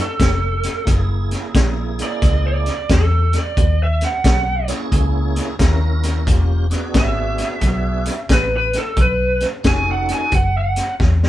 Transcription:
0.01 lead electric guitar A4
0.19 fingered electric bass F1, kick, snare, closed hi-hat
0.63 snare, closed hi-hat
0.85 fingered electric bass F#1, tonewheel organ A#3 E4 G#4, kick, snare, closed hi-hat
1.31 snare, closed hi-hat
1.54 fingered electric bass A#1, kick, snare, closed hi-hat
1.99 snare, closed hi-hat
2.03 lead electric guitar D5
2.22 fingered electric bass C#2, kick, snare, closed hi-hat
2.47 lead electric guitar D5
2.66 snare, closed hi-hat
2.89 fingered electric bass E2, lead electric guitar A4, kick, snare, closed hi-hat
3.33 snare, closed hi-hat
3.38 lead electric guitar D5
3.57 fingered electric bass D#2, kick, closed hi-hat
3.83 lead electric guitar E5
4.01 lead electric guitar F#5, snare, closed hi-hat
4.24 fingered electric bass B1, kick, snare, closed hi-hat
4.68 tonewheel organ A#3 C#4 E4 G#4, snare, closed hi-hat
4.92 fingered electric bass C#2, kick, closed hi-hat
5.36 snare, closed hi-hat
5.59 fingered electric bass D#2, tonewheel organ A#3 C#4 E4 A#4, kick, snare, closed hi-hat
6.03 snare, closed hi-hat
6.26 fingered electric bass E1, tonewheel organ A#3 C#4 F4 G4, kick, snare, closed hi-hat
6.70 tonewheel organ B3 D4 F#4 G#4, snare, closed hi-hat
6.94 fingered electric bass G#1, kick, snare, closed hi-hat
6.98 lead electric guitar E5
7.38 snare, closed hi-hat
7.61 fingered electric bass B1, kick, snare, closed hi-hat
8.05 snare, closed hi-hat
8.29 fingered electric bass A1, lead electric guitar B4, kick, snare, closed hi-hat
8.57 lead electric guitar B4
8.73 snare, closed hi-hat
8.78 lead electric guitar A4
8.96 fingered electric bass B1, kick, closed hi-hat
9.01 lead electric guitar B4
9.40 snare, closed hi-hat
9.63 fingered electric bass F1, tonewheel organ C#4 D#4 F#4 A4, kick, snare, closed hi-hat
9.68 lead electric guitar G#5
9.92 lead electric guitar F#5
10.09 snare, closed hi-hat
10.13 lead electric guitar G#5
10.32 fingered electric bass F#1, lead electric guitar F#5, kick, closed hi-hat
10.58 lead electric guitar F#5
10.76 snare, closed hi-hat
11.00 fingered electric bass E2, kick, snare
11.23 snare

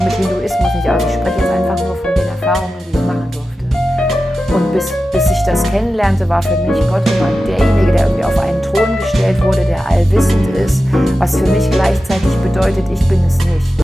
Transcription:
Already playing: upright bass G1
0.09 grand piano A4, snare
0.22 grand piano D5, closed hi-hat
0.47 grand piano F5, muted upright bass stroke, open hi-hat
0.61 upright bass A#1, grand piano G5, kick, open hi-hat
0.86 grand piano A3 A#3 D4 F4 D#5
0.99 grand piano D5, cross-stick, closed hi-hat
1.25 upright bass D2, grand piano C5, open hi-hat
1.38 upright bass D#2, grand piano F#3 A#3 C#4 F4 C#5, kick, open hi-hat
1.65 grand piano F4
1.77 grand piano A#4, closed hi-hat
2.02 grand piano C#5, muted upright bass stroke
2.16 upright bass G#1, grand piano C5, kick, open hi-hat
2.42 grand piano D#5
2.55 upright bass F2, cross-stick, closed hi-hat
2.80 open hi-hat
2.93 upright bass A#1, grand piano F3 A3 C4 D4, kick, open hi-hat
3.32 closed hi-hat
3.58 upright bass B1
3.71 upright bass F1, grand piano F5, kick, open hi-hat
3.98 grand piano D#5
4.08 grand piano C#5, cross-stick, closed hi-hat
4.12 grand piano D5
4.34 grand piano C5, open hi-hat
4.48 upright bass C#2, grand piano F3 G#3 B3 D#4 B4, kick, open hi-hat
4.77 grand piano C5
4.87 grand piano C#5, closed hi-hat
5.12 upright bass B1, grand piano D#5, open hi-hat
5.26 upright bass G#1, grand piano F5, kick, open hi-hat
5.51 grand piano F3 G#3 B3 F4 B4
5.64 cross-stick, closed hi-hat
5.90 muted upright bass stroke
6.03 upright bass F#1, kick, open hi-hat
6.42 grand piano D#5, closed hi-hat
6.67 grand piano D#3 G#3 A#3 C#4 C#5
6.81 upright bass A#1, kick, open hi-hat
7.06 grand piano C#5, snare, ride
7.19 grand piano D#3 G#3 A#3 C#4
7.33 upright bass G#1
7.46 upright bass G1
7.58 upright bass F#1, grand piano E3 G#3 A#3 C#4 E5, kick, open hi-hat
7.86 grand piano C#5
7.97 closed hi-hat
8.10 upright bass A#1
8.22 upright bass F1, open hi-hat
8.27 grand piano C#5
8.36 upright bass C#2, kick, open hi-hat
8.75 grand piano E5, cross-stick, closed hi-hat
9.00 grand piano D5, open hi-hat
9.14 upright bass B1, kick, snare, open hi-hat
9.39 grand piano D5, kick
9.52 closed hi-hat
9.77 upright bass A1, open hi-hat
9.91 upright bass F#1, kick, open hi-hat
10.16 grand piano D3 F#3 A3 C#4
10.29 cross-stick, closed hi-hat
10.43 upright bass A1
10.55 upright bass B1, open hi-hat
10.68 upright bass C2, kick, open hi-hat
10.93 grand piano D#3 F#3 A#3 C4
11.06 upright bass C2, closed hi-hat
11.32 grand piano D#3 F#3 A3 C#4
11.45 upright bass B1, grand piano D#4 A4 B4 D#5, kick, open hi-hat
11.71 grand piano C#4 F#4 A4 C#5, snare
11.84 cross-stick, closed hi-hat
11.97 upright bass D#2
12.09 upright bass F2, snare, open hi-hat
12.23 upright bass A#1, grand piano F3 G#3 A#3 C#4, kick, open hi-hat
12.62 upright bass G#1, closed hi-hat
13.01 upright bass F1, kick, open hi-hat
13.40 cross-stick, closed hi-hat
13.65 open hi-hat
13.78 upright bass C2, grand piano E3 A3, kick, open hi-hat

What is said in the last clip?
mit Hinduismus nicht aus. Ich spreche jetzt einfach nur von den Erfahrungen, die ich machen durfte. Und bis, bis ich das kennenlernte, war für mich Gott immer derjenige, der irgendwie auf einen Thron gestellt wurde, der allwissend ist, was für mich gleichzeitig bedeutet, ich bin es nicht,